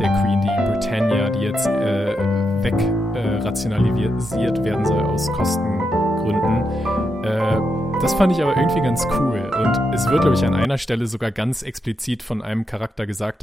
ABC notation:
X:1
M:4/4
L:1/16
Q:"Swing" 1/4=112
K:C
V:1 name="Grand piano"
g3 f e3 d c3 e d3 c | B12- B2 z2 | [Ece]3 [Gg] [Aa]3 [Bb] [cgc']3 [Bb] [Aa]3 [Aa] | [Bgb]3 [dbd']4 [cgc']4 [Bb] [cgc']3 [Aa] |
[Afa]3 [cc'] [dd']3 [ee'] [fc'f']3 [ee'] [dd']3 d' |]
V:2 name="Grand piano" clef=bass
G,,4 [G,B,F]4 C,4 [G,CE]4 | G,,4 [A,,,A,,]4 [C,,C,]4 [B,,,B,,]4 | [C,,E,]4 [D,,F,]4 [F,,A,]4 [E,,G,]4 | [D,,,D,,]4 [G,B,F]4 [E,,,E,,]4 [G,CG]4 |
[F,,,F,,]4 [A,CF]4 [C,,C,]4 [^F,,,^F,,]4 |]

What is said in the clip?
der Queen, die Britannia, die jetzt äh, wegrationalisiert äh, werden soll aus Kostengründen. Äh, das fand ich aber irgendwie ganz cool. Und es wird, glaube ich, an einer Stelle sogar ganz explizit von einem Charakter gesagt,